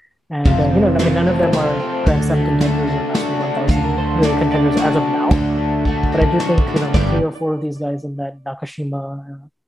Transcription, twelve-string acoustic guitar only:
0.45 0.99 F2 medium
0.45 0.99 C3 medium
0.45 0.97 F3 medium
0.45 1.00 A3 medium
0.45 0.99 C4 medium
0.45 1.00 F4 medium
0.99 1.26 F3 medium
0.99 1.26 A3 medium
0.99 1.25 C4 medium
0.99 1.24 F4 medium
1.25 1.51 F3 soft
1.25 1.52 A3 soft
1.25 1.53 C4 soft
1.25 1.53 F4 soft
1.52 1.80 F3 medium
1.52 1.80 A3 medium
1.52 1.80 C4 medium
1.52 1.78 F4 medium
1.80 2.06 F3 soft
1.80 2.06 A3 soft
1.80 2.07 C4 soft
1.80 2.07 F4 soft
2.06 3.67 D3 medium
2.06 2.59 F#3 medium
2.06 2.60 A3 medium
2.06 2.62 D4 medium
2.06 2.61 F#4 medium
2.61 2.88 F#3 medium
2.61 2.88 A3 medium
2.61 2.88 D4 medium
2.61 2.86 F#4 medium
2.87 3.14 A3 soft
2.87 3.15 D4 soft
2.87 3.15 F#4 soft
3.14 3.42 F#3 medium
3.14 3.42 A3 medium
3.14 3.41 D4 medium
3.14 3.39 F#4 medium
3.40 3.67 A3 soft
3.40 3.67 D4 soft
3.40 3.68 F#4 soft
3.68 5.31 D3 medium
3.68 4.21 F#3 medium
3.68 4.22 A3 medium
3.68 4.23 D4 medium
3.68 4.23 F#4 medium
4.22 4.76 F#3 medium
4.22 4.77 A3 medium
4.22 4.78 D4 medium
4.22 4.78 F#4 medium
4.77 5.31 F#3 medium
4.77 5.31 A3 medium
4.77 5.32 D4 medium
4.77 5.32 F#4 medium
5.31 5.86 D3 medium
5.31 5.84 F#3 medium
5.31 5.86 A3 medium
5.31 5.86 D4 medium
5.31 5.87 F#4 medium
5.86 6.13 F#3 medium
5.86 6.13 A3 medium
5.86 6.13 D4 medium
5.86 6.11 F#4 medium
6.12 6.39 A3 soft
6.12 6.41 D4 soft
6.12 6.40 F#4 medium
6.39 6.67 F#3 medium
6.39 6.67 A3 medium
6.39 6.68 D4 medium
6.39 6.66 F#4 medium
6.67 6.95 A3 soft
6.67 6.95 D4 soft
6.67 6.94 F#4 medium
6.94 7.16 G2 medium
6.94 7.16 D3 medium
6.94 7.16 G3 medium
6.94 7.16 B3 medium
6.94 7.17 D4 medium
6.94 7.17 G4 medium

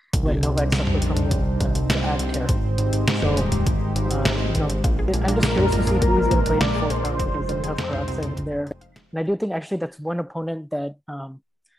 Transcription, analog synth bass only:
0.13 0.27 C2 loud
0.28 0.41 C2 medium
0.43 0.56 C2 loud
0.57 0.71 C2 medium
0.72 0.85 C2 loud
0.87 1.00 C2 medium
1.01 1.15 A#1 loud
1.16 1.29 C2 medium
1.31 1.44 C2 loud
1.46 1.59 C2 medium
1.60 1.74 C2 loud
1.75 1.88 C2 medium
1.90 2.03 C2 loud
2.05 2.18 C2 medium
2.19 2.32 C2 loud
2.34 2.47 C2 medium
2.49 2.62 G#1 loud
2.63 2.77 G#1 medium
2.78 2.91 G#1 medium
2.93 3.06 G#1 medium
3.08 3.21 G#2 loud
3.22 3.35 D#1 medium
3.37 3.50 D#1 medium
3.52 3.65 D#1 medium
3.66 3.80 G#1 loud
3.81 3.94 G#1 medium
3.96 4.09 G#1 loud
4.11 4.24 G#1 medium
4.25 4.38 G#1 loud
4.40 4.53 G#1 medium
4.55 4.68 G#1 loud
4.69 4.83 G#1 medium
4.84 4.97 A#1 loud
4.99 5.12 A#1 medium
5.14 5.27 A#1 loud
5.28 5.41 A#1 medium
5.43 5.56 A#1 loud
5.58 5.71 A#1 medium
5.72 5.85 G#1 medium
5.87 6.00 A#1 medium
6.02 6.15 A#1 loud
6.16 6.30 A#1 medium
6.31 6.44 A#1 medium
6.46 6.59 A#1 medium
6.61 6.74 A#1 loud
6.75 6.88 A#1 medium
6.90 7.03 A#1 loud
7.05 7.18 A#1 medium
7.19 7.33 F1 loud
7.34 7.47 F1 medium
7.49 7.62 F1 loud
7.63 7.77 F1 medium
7.78 7.91 F2 loud
7.93 8.06 C2 medium
8.07 8.21 C2 medium
8.22 8.35 C2 medium
8.37 8.50 F1 loud
8.52 8.65 F1 medium
8.66 8.80 F1 loud
8.81 8.94 F1 medium
8.96 9.09 F1 loud
9.11 9.24 F1 medium
9.25 9.38 F1 loud
9.40 9.53 F1 medium

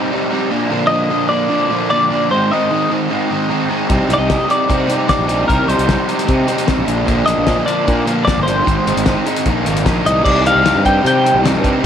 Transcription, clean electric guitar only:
0.87 1.26 D#5 loud
1.29 1.89 D5 medium
1.90 2.31 D5 medium
2.31 2.51 C5 medium
2.51 2.90 D#5 medium
4.14 4.51 D#5 medium
4.51 5.08 D5 medium
5.09 5.47 D5 medium
5.48 5.68 A#4 medium
5.68 6.08 C5 medium
7.26 7.66 D#5 loud
7.66 8.03 D5 medium
8.25 8.43 D5 medium
8.43 9.20 C5 medium
10.06 10.24 D#5 medium
10.24 10.43 D5 medium
10.47 10.86 F5 loud
10.86 11.05 G5 medium
11.07 11.61 G5 medium

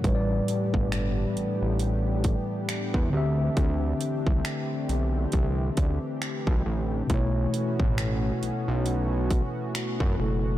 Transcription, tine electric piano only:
0.01 3.08 A2 medium
0.01 3.09 G3 medium
0.06 3.10 B4 medium
0.06 0.14 C#5 medium
0.15 3.14 D5 medium
3.10 6.60 D3 medium
3.10 6.61 C4 medium
3.14 6.63 G4 medium
3.14 6.64 E5 medium
7.07 10.13 B2 medium
7.07 10.15 A3 medium
7.12 10.16 E4 medium
7.12 10.17 C#5 medium
10.18 10.57 B2 medium
10.18 10.57 A3 medium
10.18 10.57 E4 soft
10.18 10.57 A4 medium

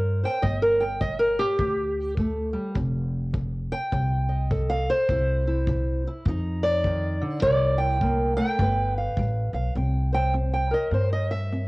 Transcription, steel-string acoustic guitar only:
0.00 0.40 C4 medium
0.00 0.42 A#4 soft
0.00 0.22 C5 soft
0.00 0.25 E5 soft
0.24 0.42 C5 soft
0.24 0.44 G5 loud
0.42 0.97 G3 medium
0.42 0.62 D#5 medium
0.62 0.82 A#4 medium
0.80 1.01 G5 medium
1.01 1.39 G3 medium
1.01 1.21 D#5 medium
1.19 1.40 A#4 medium
1.39 2.17 G4 loud
2.18 2.53 A3 soft
2.53 2.76 G3 medium
2.76 3.30 F3 medium
3.33 3.88 F3 medium
3.72 4.50 G5 loud
3.93 4.46 F3 medium
4.28 4.89 D#5 soft
4.51 5.05 F3 medium
4.51 5.07 A4 soft
4.70 4.89 F5 loud
4.90 6.06 C5 loud
5.10 5.63 C3 medium
5.10 5.46 E4 soft
5.47 6.05 E4 soft
5.69 6.22 C3 medium
6.07 6.25 E4 medium
6.28 6.81 F3 medium
6.28 7.41 D#4 medium
6.63 7.41 D5 loud
6.86 7.21 D#3 medium
7.21 7.43 D3 medium
7.42 7.96 C4 medium
7.42 8.01 E4 soft
7.42 8.57 A#4 soft
7.42 7.78 D5 loud
7.78 8.35 G5 loud
8.02 8.37 A#3 medium
8.37 8.59 A3 medium
8.37 8.95 G5 loud
8.61 9.14 G3 medium
8.61 9.74 B4 medium
8.98 9.53 F5 medium
9.19 9.72 G3 medium
9.54 9.73 F5 medium
9.76 10.30 C4 medium
9.76 10.14 G5 soft
10.12 10.73 C5 soft
10.12 10.34 G5 loud
10.34 10.87 C4 medium
10.53 10.73 G5 medium
10.71 11.67 A#4 soft
10.71 10.92 D#5 medium
10.92 11.46 C4 medium
10.92 11.12 C5 medium
11.13 11.31 D#5 medium
11.31 11.67 E5 medium
11.52 11.67 C4 medium

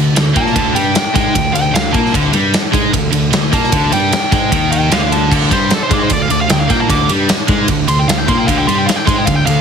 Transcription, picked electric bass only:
0.00 0.15 D2 medium
0.16 0.35 D2 medium
0.36 0.55 A#2 medium
0.56 0.74 D2 medium
0.75 0.94 G2 medium
0.96 muted picked electric bass stroke soft
1.16 1.34 G#2 medium
1.36 1.54 D2 medium
1.54 1.73 D2 medium
1.75 1.93 D2 medium
1.94 2.13 A#2 loud
2.15 2.33 D2 medium
2.33 2.52 G2 medium
2.53 muted picked electric bass stroke soft
2.74 2.92 G#2 loud
2.94 3.12 D2 medium
3.12 3.31 D2 medium
3.33 3.51 D2 medium
3.53 3.71 A#2 medium
3.73 3.91 D2 medium
3.92 4.11 G2 medium
4.13 muted picked electric bass stroke soft
4.32 4.50 G#2 medium
4.52 4.89 D#2 medium
4.92 5.28 D2 medium
5.31 5.49 D2 medium
5.51 5.69 G2 medium
5.72 muted picked electric bass stroke soft
5.91 6.09 G#2 loud
6.10 6.28 D2 medium
6.31 6.49 D2 medium
6.51 6.69 D2 medium
6.70 6.88 A#2 loud
6.90 7.08 D2 medium
7.10 7.28 G2 medium
7.30 muted picked electric bass stroke soft
7.49 7.67 G#2 loud
7.69 7.87 D2 medium
7.88 8.06 D2 medium
8.08 8.26 D2 medium
8.28 8.47 A#2 medium
8.48 8.66 D2 loud
8.68 8.86 G2 loud
8.88 muted picked electric bass stroke soft
9.07 9.26 G#2 loud
9.27 9.46 D2 medium
9.46 9.61 D2 medium

